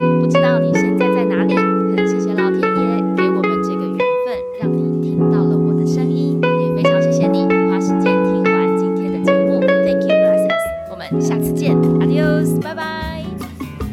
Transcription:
0.00 0.75 E3 medium
0.00 0.75 B3 medium
0.00 0.72 C#4 medium
0.00 0.75 F#4 medium
0.00 0.74 G#4 medium
0.00 0.34 B4 medium
0.00 0.61 B4 medium
0.35 0.75 C#5 medium
0.71 1.28 F#3 medium
0.71 1.28 C#4 medium
0.71 1.28 E4 medium
0.71 1.29 G#4 medium
0.71 1.29 A4 medium
0.71 0.98 A4 medium
1.00 1.50 B4 medium
1.38 2.60 F#3 medium
1.38 2.61 C#4 medium
1.38 2.61 E4 medium
1.38 2.62 B4 medium
1.38 2.61 G#5 medium
1.51 1.55 B4 medium
1.57 1.93 A4 medium
1.98 2.38 G#4 medium
2.38 2.60 F#4 medium
2.63 3.18 A4 medium
2.75 3.97 F#3 medium
2.75 3.97 C#4 medium
2.75 3.98 E4 medium
2.75 3.99 B4 medium
2.75 3.98 G#5 medium
3.18 3.43 F#4 medium
3.44 3.95 G#4 medium
4.00 6.42 B4 medium
4.62 5.12 E3 medium
4.62 5.13 B3 medium
4.62 5.13 C#4 medium
4.62 5.13 F#4 medium
4.62 5.14 G#4 medium
5.18 6.62 E3 medium
5.18 6.63 B3 medium
5.18 6.63 C#4 medium
5.18 6.64 F#4 medium
5.18 6.64 G#4 medium
6.43 6.80 B4 medium
6.81 7.18 E3 medium
6.81 7.18 B3 medium
6.81 7.18 C#4 medium
6.81 7.19 F#4 medium
6.81 7.19 B4 medium
6.81 7.50 C#5 medium
7.21 7.77 F#3 medium
7.21 7.77 C#4 medium
7.21 7.78 E4 medium
7.21 7.78 A4 loud
7.21 7.78 G#5 medium
7.50 8.06 A4 medium
7.87 9.09 F#3 medium
7.87 9.10 C#4 medium
7.87 9.10 E4 medium
7.87 9.11 A4 medium
7.87 9.11 G#5 medium
8.06 8.45 B4 medium
8.46 9.27 A4 medium
9.23 10.46 F#3 medium
9.23 10.46 C#4 medium
9.23 10.46 E4 medium
9.23 10.47 G#4 medium
9.23 10.47 B4 medium
9.28 9.62 C#5 medium
9.62 9.66 C5 medium
9.68 10.08 C#5 medium
10.10 10.45 D#5 loud
10.50 12.62 E5 medium
11.11 11.61 E3 medium
11.11 11.61 B3 medium
11.11 11.62 C#4 medium
11.11 11.62 F#4 medium
11.11 11.62 G#4 medium
11.66 12.62 E3 medium
11.66 12.62 B3 medium
11.66 12.62 C#4 medium
11.66 12.62 F#4 medium
11.66 12.62 G#4 medium

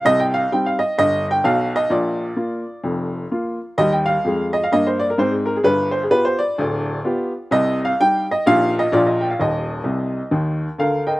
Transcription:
0.05 0.44 C2 medium
0.05 0.44 C3 medium
0.05 0.19 D#5 loud
0.20 0.32 G5 medium
0.34 0.49 F5 medium
0.52 0.77 G3 soft
0.52 0.78 C4 medium
0.52 0.78 D#4 soft
0.52 0.65 G5 medium
0.66 0.79 F5 medium
0.79 0.95 D#5 medium
0.98 1.38 G1 medium
0.98 1.38 G2 medium
0.98 1.25 D#5 loud
1.31 1.43 G5 medium
1.44 1.82 B1 medium
1.44 1.81 B2 medium
1.44 1.71 F5 medium
1.76 1.89 D#5 medium
1.90 2.30 A#1 medium
1.90 2.30 A#2 medium
1.90 3.10 D5 medium
2.36 2.62 A#3 soft
2.36 2.63 F4 soft
2.84 3.24 F1 medium
2.84 3.24 F2 medium
3.31 3.57 A#3 soft
3.31 3.57 F4 soft
3.78 4.15 D#2 medium
3.78 4.16 G3 medium
3.78 3.91 D#5 loud
3.92 4.06 G5 medium
4.06 4.45 F5 medium
4.25 4.62 F2 medium
4.25 4.63 G#3 medium
4.53 4.62 D#5 medium
4.64 4.72 F5 medium
4.72 5.09 G2 medium
4.72 5.10 A#3 medium
4.72 4.85 D#5 medium
4.87 4.99 C5 medium
5.00 5.09 D5 medium
5.10 5.19 A#4 medium
5.18 5.55 G#2 medium
5.18 5.57 C4 medium
5.18 5.32 C5 medium
5.31 5.45 G#4 soft
5.46 5.55 A#4 medium
5.56 5.65 G#4 medium
5.64 6.04 G1 medium
5.64 6.04 G2 medium
5.64 5.88 B4 loud
5.91 6.01 C5 medium
6.03 6.12 G#4 medium
6.10 6.36 B3 soft
6.10 6.36 F4 soft
6.10 6.37 G4 medium
6.10 6.25 B4 loud
6.25 6.38 C5 medium
6.39 7.18 D5 medium
6.58 6.98 D1 medium
6.58 6.98 D2 medium
7.05 7.30 B3 medium
7.05 7.30 F4 medium
7.05 7.31 G4 medium
7.51 7.91 C2 medium
7.51 7.91 C3 medium
7.51 7.78 D#5 loud
7.85 7.97 F5 medium
8.00 8.25 G3 soft
8.00 8.25 D#4 medium
8.00 8.26 G4 medium
8.00 8.26 G5 loud
8.31 8.44 D#5 medium
8.46 8.85 A#1 medium
8.46 8.85 A#2 medium
8.46 8.72 A#3 medium
8.46 8.72 D#4 medium
8.46 8.72 G4 soft
8.46 8.72 F5 loud
8.79 8.91 D#5 medium
8.92 9.31 A#1 medium
8.92 9.31 A#2 medium
8.92 9.18 A#3 soft
8.92 9.18 F4 soft
8.92 9.18 A#4 soft
8.92 9.06 D5 medium
9.07 9.19 D#5 medium
9.21 9.29 G5 medium
9.30 9.39 F5 medium
9.39 9.78 D#1 medium
9.39 9.79 D#2 medium
9.39 10.58 D#5 medium
9.84 10.19 C2 medium
9.84 10.20 C3 medium
10.31 10.66 D#2 medium
10.31 10.66 D#3 medium
10.78 11.13 D2 medium
10.78 11.13 D3 soft
10.78 11.04 A#4 medium
10.78 11.02 F5 medium
11.07 11.20 A#4 soft
11.07 11.20 D#5 soft
11.07 11.20 G5 medium

